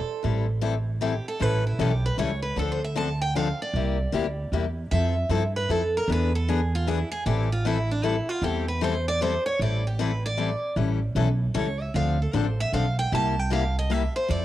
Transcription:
Already playing: A4
0.23 A1 E3 G3 C4 E4 A4
0.62 E3 G3 C4 E4 A4
1.01 E3 G3 C4 E4 G4 A4
1.28 A4
1.40 A1 E3 G3 C#4 E4 A4 B4
1.67 E4
1.79 B1 E3 G3 C#4 E4 G4 A4
2.06 B4
2.18 C#2 E3 G3 C#4 E4 A4 C#5
2.43 B4
2.56 D2 D3 F3 C4 D4 A4
2.72 C5
2.84 E5
2.96 D3 F3 C4 D4 A4 A5
3.21 G5
3.35 D3 F3 C4 D4 A4 F5
3.62 D5
3.73 C2 C3 G3 A#3 E4 G4
4.12 D2 C3 G3 A#3 E4 G4
4.52 E2 C3 G3 A#3 E4 G4
4.91 F2 F3 C4 E4 A4 E5
5.29 G2 F3 C4 E4 A4
5.56 B4
5.69 F2 F3 C4 E4 A4
5.97 A#4
6.08 E2 E3 B3 D4 G#4
6.12 B4
6.35 A4
6.49 E3 B3 D4 G#4
6.75 F4
6.87 E3 B3 D4 E4 G#4
7.12 G#4
7.26 A1 E3 G3 C4 E4 G4 A4
7.52 F4
7.65 E3 G3 C4 E4 A4
7.91 D4
8.03 E3 G3 C4 E4 A4
8.29 F4
8.42 E2 E3 G3 C4 E4 G4 A4
8.68 B4
8.81 E3 G3 C4 E4 A4 C5
9.08 D5
9.21 E3 G3 C4 E4 A4 C5
9.46 C#5
9.59 A1 E3 G3 C4 E4 A4 D5
9.87 G4
9.99 E3 G3 C4 E4 A4 B4
10.26 D5
10.37 E3 G3 C4 E4 A4
10.76 A1 E3 G3 C#4 E4 A4
11.15 B1 E3 G3 C#4 E4 A4
11.54 C#2 E3 G3 C#4 E4 A4 C#5
11.81 E5
11.94 D2 D3 F3 C4 D4 A4 F5
12.22 A4
12.33 A1 D3 F3 C4 D4 A4 C5
12.60 E5
12.72 B1 D3 F3 C4 D4 A4 F5
12.99 G5
13.12 C2 C3 G3 A#3 E4 G4 A5
13.39 G5
13.50 C3 G3 A#3 E4 G4 F5
13.79 D#5
13.90 C3 G3 A#3 E4 G4 E5
14.16 C5
14.29 F2 F3 C4 E4 A4 D5

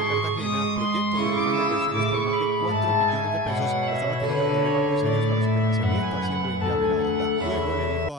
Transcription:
Already playing: G#2 D#4 F#4 G#4
0.02 C#6
0.39 G#3 D#6
0.79 C6
1.13 C#4 E4 G#4
1.17 C#3 E4 C#6
1.36 D6
1.56 E6
1.94 A2 G#4 D6
2.14 C#6
2.33 B5
2.70 G#2 E5 A5
3.09 G#5
3.48 B2 C#5 F#5
3.87 E5
4.21 A3 F#4
4.26 D3 B4
4.65 C#5
5.03 A2 D5
5.43 E5
5.81 F#2 B4 F#5
6.02 G#5
6.22 F#5
6.61 D2 A4 A5
6.82 G#5
7.02 F#5
7.37 A3 C#4 E4 C#5 E5
7.42 E2

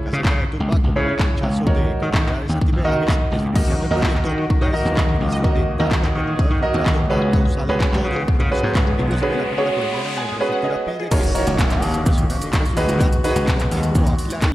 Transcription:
Already playing: C#4 E4 G#4 C#5
0.13 C#3
0.25 C#3, kick, clap
0.60 C#2
0.72 kick
0.84 C#2
0.96 C#3 C#4 E4 G#4 C#5
1.19 kick, clap
1.43 C#2
1.67 D#2 D#4 F#4 A#4 C#5, kick
2.02 D#3
2.14 D#3, kick, clap
2.26 clap
2.49 D#2
2.61 kick
2.73 D#2
2.84 D#3 D#4 F#4 A#4 D#5
3.08 kick, clap
3.32 C#2
3.55 D#2 D#3 F#3 A#3 D#4 F#4 A#4 D#5, kick, crash
3.67 F#4
3.79 F#3
3.91 D#2 D#4 F#4 A#4 D#5
4.03 F#4, kick, clap
4.14 D#2, clap
4.26 D#3
4.38 F#4
4.50 F#3, muted slap bass stroke, kick
4.61 D#3 D#5
4.73 D#4 F#4 A#4 D#5
4.85 D#2 F#3
4.97 D#2 D#5, kick, clap
5.09 F#4
5.21 C#2 F#3
5.32 D#5
5.44 D#2 D#4 F#4 G#4 A#4 D#5, kick
5.56 F#3
5.79 D#2 D#4 F#4 A#4 D#5
5.91 kick, clap
6.03 D#2 D#5, clap
6.15 D#3
6.39 D#5, muted slap bass stroke, kick
6.50 D#3 F#4
6.62 F#3 D#4 F#4 A#4 D#5
6.74 D#2 D#5
6.86 D#2 F#4, kick, clap
7.10 C#2 C#3 G#3 B3 C#4 F#4 G#4 B4
7.22 G#4
7.33 F#5, kick, riser
7.45 G#4
7.57 B3
7.69 C#2 C#4 F#4 G#4 B4
7.80 G#4, kick, clap
7.92 C#2, clap
8.04 C#3
8.16 G#4
8.28 B3, muted slap bass stroke, kick
8.40 C#3 F#5
8.51 C#4 F#4 G#4 B4
8.63 G#2 B3
8.75 C#2 F#5, kick, clap
8.87 G#4
8.99 B1 B3 G#4
9.11 F#5
9.22 C#4 F#4 G#4 B4
9.34 B3
9.58 C#4 F#4 G#4 C#5
9.81 F#5
9.93 B5
10.17 F#5 G#5
10.29 G#4
10.40 B3 C#4 F#4 G#4 B4
10.52 F#5
10.64 G#4 D#5
10.88 D#5
11.00 G#4
11.11 D#2 D#3 F#3 A#3 C#4 D#4 F#4 A#4 C#5, kick, crash, impact, shaker
11.23 closed hi-hat, shaker
11.35 D#4 F#4 A#4 C#5, open hi-hat, shaker
11.47 C#2, closed hi-hat, shaker
11.59 A#1, kick, clap, shaker
11.70 clap, closed hi-hat, shaker
11.82 D#2, open hi-hat, shaker
11.94 closed hi-hat, shaker
12.06 D#2, kick, shaker
12.18 closed hi-hat, shaker
12.30 open hi-hat, shaker
12.42 closed hi-hat, shaker
12.53 D#3, kick, clap, shaker
12.65 closed hi-hat, shaker
12.77 D#2 D#3 G#3 B3 D#4 F#4 G#4 B4, open hi-hat, shaker
12.89 C#2, closed hi-hat, shaker
13.00 D#2, kick, shaker
13.12 closed hi-hat, shaker
13.24 D#4 F#4 G#4 B4, open hi-hat, shaker
13.36 C#2, closed hi-hat, shaker
13.48 B1, kick, clap, shaker
13.60 clap, closed hi-hat, shaker
13.71 D#2, open hi-hat, shaker
13.83 closed hi-hat, shaker
13.95 D#2, kick, shaker
14.07 closed hi-hat, shaker
14.19 open hi-hat, shaker
14.30 closed hi-hat, shaker
14.42 D#3, kick, clap, shaker

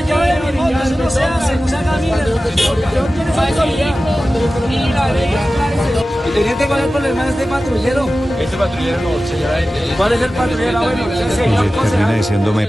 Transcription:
0.07 F3 C4
0.11 F4
0.29 F3 C4 D#4
0.52 F3 C4
0.75 F3 C4
0.82 C4
0.96 F3 C4
1.03 A#3
1.21 F3 C4
1.26 A#3
1.44 F3 C4
1.50 C4
1.67 F3 C4
1.71 F4
1.90 F3 C4
2.13 F3 C4
2.36 F3 C4
2.58 F3 C4
2.82 F3 C4
2.98 F4
3.05 F3 C4 D#4
3.27 F3 C4
3.40 F4
3.50 A#2 F3 D#4
3.72 A#2 F3 F4
3.95 A#2 F3
4.00 D#4
4.17 A#2 F3 C4
4.40 A#2 F3 A#3
4.63 A#2 F3 C4
4.86 A#2 F3 A#3
5.09 A#2 F3 F4
5.32 D#3 A#3 A#4
5.55 D#3 A#3
5.78 D#3 A#3
6.00 D#3 A#3
6.24 D#3 A#3
6.46 D#3 A#3
6.69 D#3 A#3 D#4
6.93 D#3 A#3
7.06 F4
7.16 F3 C4 D#4
7.37 F3 C4 F4
7.60 F3 C4
7.64 D#4
7.84 F3 C4
8.07 F3 C4
8.29 F3 A#3 C4
8.53 F3 A#3 C4
8.76 F3 C4
8.92 G#4
8.96 F3 C4 F4
9.21 F3 C4
9.44 F3 C4
9.66 F3 C4
9.89 F3 C4
10.12 F3 C4
10.36 F3 C4 D#4
10.59 F3 C4
10.70 F4
10.81 A#2 F3 D#4
11.04 A#2 F3 F4
11.27 A#2 F3 D#4
11.50 A#2 F3
11.73 A#2 F3 D#4
11.96 A#2 F3
12.18 A#2 F3 F4
12.41 A#2 F3 D#4

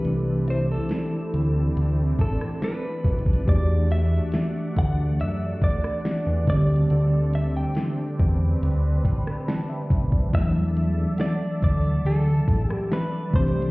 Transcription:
Already playing: E3 A3 C4 D4 E4 G4 A4 B4 D5
0.05 C2, closed hi-hat
0.48 C5 E5, closed hi-hat
0.72 A4
0.89 snare, closed hi-hat
1.34 D2 D4, closed hi-hat
1.76 D2, closed hi-hat
2.19 A1 A4 A5, kick, closed hi-hat
2.41 cross-stick
2.62 B4, snare, closed hi-hat
3.04 B1, kick, closed hi-hat
3.19 closed hi-hat
3.26 kick
3.33 closed hi-hat
3.45 E2 E3 A3 G4 F#5, kick, closed hi-hat
3.49 D4 F#4 D5
3.91 E5, closed hi-hat
4.32 snare, closed hi-hat
4.76 D2 F#5, kick, closed hi-hat
5.20 F#2 E5, closed hi-hat
5.62 D2 D5, kick, closed hi-hat
5.84 cross-stick
6.05 snare, closed hi-hat
6.27 E2
6.45 D2 D3 G3 A3 C4 A4, kick, closed hi-hat
6.50 C4 G4 D5
6.62 closed hi-hat
6.76 closed hi-hat
6.90 D2, closed hi-hat
7.33 E5, closed hi-hat
7.57 G5
7.75 snare, closed hi-hat
8.20 E2 B4, kick, closed hi-hat
8.62 D2, closed hi-hat
9.05 A1 G5, kick, closed hi-hat
9.27 cross-stick
9.31 B5
9.48 A5, snare, closed hi-hat
9.69 E5
9.90 B1, kick, closed hi-hat
10.12 kick
10.30 E2 E3 G3 A3 A4 D5 E5 A5, kick, closed hi-hat
10.35 F#3 D4 E5
10.77 closed hi-hat
11.18 D5 F#5, snare, closed hi-hat
11.62 D2 D5, kick, closed hi-hat
12.05 D2 A4, closed hi-hat
12.48 A1, kick, closed hi-hat
12.70 G4, cross-stick
12.92 B4, snare, closed hi-hat
13.31 C2 E3 A3 C4 A4 E5 C6, kick, closed hi-hat
13.36 D4 G4 C5
13.48 closed hi-hat
13.62 closed hi-hat

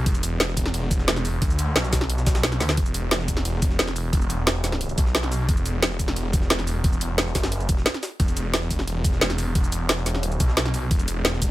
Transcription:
0.06 E1, kick, closed hi-hat, ride
0.15 ride, shaker
0.23 closed hi-hat, ride, shaker
0.40 snare, closed hi-hat, ride
0.48 snare
0.57 kick, closed hi-hat, ride, shaker
0.65 snare
0.74 closed hi-hat, ride
0.91 kick, closed hi-hat, ride, shaker
0.99 snare
1.08 snare, closed hi-hat, ride
1.16 snare, shaker
1.25 open hi-hat, ride, shaker
1.42 D2, kick, closed hi-hat, ride
1.50 shaker
1.59 closed hi-hat, ride, shaker
1.76 B1, snare, closed hi-hat, ride
1.84 snare, shaker
1.93 kick, snare, closed hi-hat, ride, shaker
2.01 snare
2.10 closed hi-hat, ride
2.18 snare, shaker
2.27 kick, snare, closed hi-hat, ride, shaker
2.35 snare, ride
2.43 snare, closed hi-hat, ride
2.52 snare, shaker
2.60 D2, snare, open hi-hat, ride, shaker
2.69 snare, ride
2.77 E1, kick, closed hi-hat, ride
2.86 ride, shaker
2.94 closed hi-hat, ride, shaker
3.11 snare, closed hi-hat, ride
3.20 snare
3.28 kick, closed hi-hat, ride, shaker
3.37 snare
3.45 closed hi-hat, ride
3.62 kick, closed hi-hat, ride, shaker
3.71 snare
3.79 snare, closed hi-hat, ride
3.88 snare, shaker
3.96 open hi-hat, ride, shaker
4.13 E1, kick, closed hi-hat, ride
4.21 shaker
4.30 closed hi-hat, ride, shaker
4.47 snare, closed hi-hat, ride
4.55 snare
4.64 snare, closed hi-hat, ride, shaker
4.72 snare
4.81 closed hi-hat, ride
4.89 ride, shaker
4.98 B1, kick, closed hi-hat, ride, shaker
5.06 snare
5.15 snare, closed hi-hat, ride
5.23 snare, shaker
5.32 open hi-hat, ride, shaker
5.49 E1, kick, closed hi-hat, ride
5.57 ride, shaker
5.66 closed hi-hat, ride, shaker
5.82 snare, closed hi-hat, ride
5.91 snare
5.99 kick, closed hi-hat, ride, shaker
6.08 snare
6.16 closed hi-hat, ride
6.33 kick, closed hi-hat, ride, shaker
6.42 snare
6.50 snare, closed hi-hat, ride
6.59 snare, shaker
6.67 open hi-hat, ride, shaker
6.84 E1, kick, closed hi-hat, ride
6.93 shaker
7.01 closed hi-hat, ride, shaker
7.18 snare, closed hi-hat, ride
7.27 snare
7.35 F#1, kick, snare, closed hi-hat, ride, shaker
7.43 snare, ride
7.52 closed hi-hat, ride
7.60 ride, shaker
7.69 E1, kick, closed hi-hat, ride, shaker
7.77 snare
7.86 snare, closed hi-hat, ride
7.94 snare, shaker
8.03 snare, open hi-hat, ride, shaker
8.20 E1, kick, closed hi-hat, ride
8.28 ride, shaker
8.37 closed hi-hat, ride, shaker
8.54 snare, closed hi-hat, ride
8.62 snare
8.71 kick, closed hi-hat, ride, shaker
8.79 snare
8.88 closed hi-hat, ride
9.04 kick, closed hi-hat, ride, shaker
9.13 snare
9.21 snare, closed hi-hat, ride
9.30 snare, shaker
9.38 open hi-hat, ride, shaker
9.55 E1, kick, closed hi-hat, ride
9.64 shaker
9.72 closed hi-hat, ride, shaker
9.89 snare, closed hi-hat, ride
9.98 snare
10.06 snare, closed hi-hat, ride, shaker
10.14 D#1, snare
10.23 closed hi-hat, ride
10.32 ride, shaker
10.40 B1, kick, closed hi-hat, ride, shaker
10.49 snare
10.57 snare, closed hi-hat, ride
10.65 snare, shaker
10.74 open hi-hat, ride, shaker
10.91 E1, kick, closed hi-hat, ride
10.99 ride, shaker
11.08 closed hi-hat, ride, shaker
11.25 snare, closed hi-hat, ride
11.33 snare
11.42 kick, closed hi-hat, ride, shaker

